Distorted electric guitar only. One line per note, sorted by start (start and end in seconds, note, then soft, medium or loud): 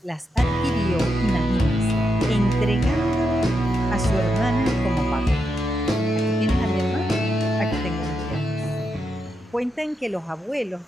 0.38 0.98 E2 loud
0.38 0.98 E3 medium
1.00 1.59 B2 medium
1.00 1.60 B3 loud
1.59 2.20 A2 loud
1.59 2.21 A3 loud
2.22 2.82 B2 medium
2.22 2.82 B3 loud
2.83 3.43 E2 medium
2.83 3.44 E3 loud
3.44 4.04 B2 loud
3.44 4.05 B3 loud
4.06 4.65 A2 loud
4.06 4.66 A3 loud
4.66 5.26 B2 medium
4.66 5.27 B3 loud
5.27 5.87 D3 medium
5.27 5.88 D4 loud
5.89 6.49 A3 loud
5.89 6.49 A4 loud
6.48 7.09 F#3 loud
6.48 7.09 F#4 loud
7.09 7.70 A3 medium
7.09 7.70 A4 loud
7.71 8.31 D3 medium
7.71 8.32 D4 medium
8.32 8.93 A3 loud
8.32 8.93 A4 loud
8.93 9.55 F#3 loud
8.93 9.55 F#4 loud
9.55 10.15 B2 medium
9.55 10.15 B3 loud